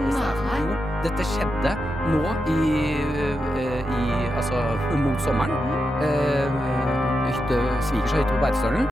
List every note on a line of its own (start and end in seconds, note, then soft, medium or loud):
0.00 1.69 G#1 medium
0.00 1.69 G#2 medium
0.00 1.22 A#4 medium
0.10 0.29 C4 soft
0.10 0.29 D#4 soft
0.32 0.53 G#3 soft
0.56 0.75 C4 soft
0.56 0.76 D#4 soft
0.80 1.00 D#3 soft
1.04 1.23 C4 soft
1.04 1.23 D#4 soft
1.28 1.48 G#3 soft
1.28 1.67 G#4 medium
1.51 1.70 C4 soft
1.51 1.70 D#4 soft
1.74 3.56 F1 medium
1.74 3.56 F2 medium
1.74 2.64 C5 medium
1.97 2.17 C4 soft
1.97 2.17 G#4 soft
2.21 2.41 G#3 soft
2.44 2.63 C4 soft
2.44 2.64 G#4 soft
2.69 2.89 C3 soft
2.91 3.10 C4 soft
2.91 3.10 G#4 soft
3.14 3.35 G#3 soft
3.38 3.57 C4 soft
3.38 3.57 G#4 soft
3.60 5.41 G1 medium
3.60 5.42 G2 medium
3.84 4.03 B3 soft
3.84 4.03 G#4 soft
4.07 4.27 F3 soft
4.07 5.41 D5 loud
4.30 4.49 B3 soft
4.30 4.49 G#4 soft
4.54 4.74 D3 medium
4.77 4.96 B3 soft
4.77 4.96 G#4 medium
5.00 5.20 F3 soft
5.22 5.42 B3 soft
5.22 5.42 G#4 medium
5.46 7.28 C2 medium
5.46 7.28 C3 medium
5.46 6.82 D#5 loud
5.70 5.90 C4 soft
5.70 5.89 G4 soft
5.93 6.13 C4 soft
6.17 6.36 C4 soft
6.17 6.36 G4 soft
6.39 6.59 D#3 soft
6.64 6.82 C4 soft
6.64 6.83 G4 soft
6.85 7.06 C4 soft
6.85 8.21 D5 loud
7.07 7.27 C4 soft
7.07 7.27 G4 medium
7.31 8.90 G#1 medium
7.31 8.90 G#2 medium
7.55 7.75 C4 soft
7.55 7.75 G#4 soft
7.77 7.98 D#3 medium
8.00 8.20 C4 soft
8.00 8.20 G#4 soft
8.24 8.45 G#3 medium
8.24 8.90 C5 loud
8.47 8.67 C4 soft
8.47 8.68 G#4 medium
8.71 8.90 D#3 soft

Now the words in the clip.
Hvis det er for, jo, dette skjedde nå i, eh, i Altså mot sommeren. Mm. Eh, hytte, svigers har hytte på Beitostølen.